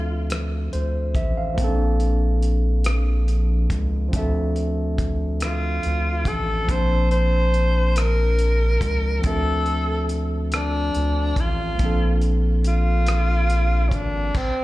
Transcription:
0.00 0.69 D2 loud
0.00 1.52 F3 soft
0.00 1.53 C4 soft
0.00 1.54 D4 soft
0.00 0.32 F4 medium
0.00 1.57 A4 medium
0.00 1.15 E5 soft
0.30 cross-stick medium
0.30 closed hi-hat medium
0.73 1.17 D2 medium
0.73 1.13 C5 medium
0.73 closed hi-hat soft
1.15 1.54 A1 medium
1.15 1.36 E5 medium
1.15 kick medium
1.15 closed hi-hat soft
1.37 1.78 F5 medium
1.54 4.07 F3 medium
1.54 4.08 A#3 medium
1.54 kick medium
1.54 closed hi-hat medium
1.59 3.67 A#1 medium
1.59 4.10 C4 medium
1.59 1.66 C#4 soft
1.64 4.13 D4 medium
1.64 4.12 A4 medium
2.00 closed hi-hat soft
2.42 closed hi-hat soft
2.84 cross-stick medium
2.84 closed hi-hat medium
3.28 closed hi-hat soft
3.70 4.09 C#2 medium
3.70 kick medium
3.70 closed hi-hat soft
4.09 6.62 F3 medium
4.09 6.63 C4 medium
4.13 5.80 D2 loud
4.13 6.65 D4 medium
4.13 6.66 E5 medium
4.13 kick medium
4.13 closed hi-hat medium
4.18 6.67 A4 medium
4.56 closed hi-hat soft
4.98 kick medium
4.98 closed hi-hat soft
5.40 6.29 F4 medium
5.40 cross-stick medium
5.40 closed hi-hat medium
5.83 6.28 D2 medium
5.83 closed hi-hat soft
6.25 6.65 A1 medium
6.25 6.72 A4 medium
6.25 kick medium
6.25 closed hi-hat soft
6.64 9.18 F3 soft
6.64 9.19 A#3 soft
6.69 8.78 A#1 loud
6.69 9.20 C4 soft
6.69 9.21 D4 soft
6.69 7.11 C5 medium
6.69 kick medium
6.69 closed hi-hat medium
6.74 9.23 A5 medium
7.11 7.99 C5 medium
7.11 closed hi-hat soft
7.54 closed hi-hat soft
7.96 9.27 A#4 medium
7.96 cross-stick medium
7.96 closed hi-hat medium
8.39 closed hi-hat soft
8.81 9.20 C#2 medium
8.81 kick medium
8.81 closed hi-hat soft
9.19 11.73 F3 medium
9.19 11.74 C4 soft
9.23 10.91 D2 medium
9.23 11.75 D4 soft
9.23 10.25 A4 medium
9.23 11.77 E5 soft
9.23 kick medium
9.23 closed hi-hat medium
9.29 11.78 A4 medium
9.66 closed hi-hat soft
10.09 closed hi-hat soft
10.52 11.41 D4 medium
10.52 cross-stick medium
10.52 closed hi-hat medium
10.95 11.34 D2 medium
10.95 closed hi-hat soft
11.36 11.76 A1 medium
11.36 12.23 F4 medium
11.36 kick medium
11.36 closed hi-hat soft
11.75 14.29 F3 medium
11.75 14.30 A#3 soft
11.75 closed hi-hat medium
11.79 13.94 A#1 medium
11.79 14.31 C4 soft
11.79 14.32 D4 soft
11.79 kick medium
11.85 14.34 A4 medium
12.21 closed hi-hat soft
12.64 13.90 F4 loud
12.64 closed hi-hat soft
13.06 cross-stick medium
13.06 closed hi-hat medium
13.50 closed hi-hat soft
13.88 13.97 C#4 medium
13.88 kick medium
13.88 closed hi-hat soft
13.93 14.31 G#1 medium
13.93 14.39 D4 medium
14.34 14.63 C4 medium
14.34 kick medium
14.34 crash medium

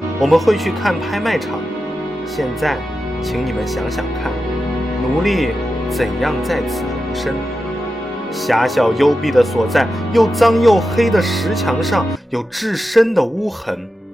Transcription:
0.00 1.68 F#2 medium
0.00 1.72 E3 medium
0.00 12.15 G#3 medium
0.00 1.72 A#3 medium
0.00 3.42 D#4 medium
0.00 12.15 F#4 medium
1.70 8.16 B1 medium
1.70 8.19 D#3 medium
2.87 8.19 B3 medium
3.88 10.80 C#4 medium
8.19 12.15 F#2 medium
8.19 12.15 E3 medium
8.19 12.15 F#3 medium
8.19 12.15 C#4 medium
8.47 12.15 A#3 medium
9.76 12.15 D#4 medium

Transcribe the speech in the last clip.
我们会去看拍卖场。现在。请你们想想看，奴隶怎样在此容身？狭小幽闭的所在，又脏又黑的石墙上有至深的污痕。